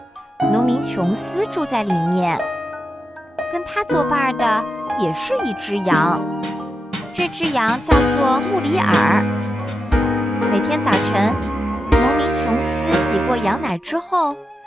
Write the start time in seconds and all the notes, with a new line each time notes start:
Already playing: G#5
0.40 C#3 G#3 E4 F#5
1.90 G#5
2.39 D#5
3.39 D#5
3.89 D#3 B3 D#4 B4
4.39 D#5
4.90 G#5
5.39 G5
5.91 D#3 G3 A#3, snare
6.43 snare
6.93 snare
7.18 snare
7.43 snare
7.68 snare
7.91 G#2 B3 D#4 G#4 B4, kick, crash
8.42 closed hi-hat
8.67 closed hi-hat
8.92 B3 D#4 G#4 B4, snare, closed hi-hat
9.17 closed hi-hat
9.42 closed hi-hat
9.67 snare
9.92 G#2 B3 D#4 G#4 A#4, kick, closed hi-hat
10.41 B3 D#4 G#4 A#4, closed hi-hat
10.91 B3 D#4 G#4 B4, snare, closed hi-hat
11.41 C#2, closed hi-hat
11.92 D#2 D#3 A#3 D#4 G4 A#4, kick, closed hi-hat
12.42 closed hi-hat
12.67 closed hi-hat
12.91 A#3 D#4 G4 C#5, snare, closed hi-hat
13.17 closed hi-hat
13.42 closed hi-hat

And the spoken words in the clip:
农民琼斯住在里面，跟他作伴的也是一只羊，这只羊叫做穆里尔。每天早晨，农民琼斯挤过羊奶之后，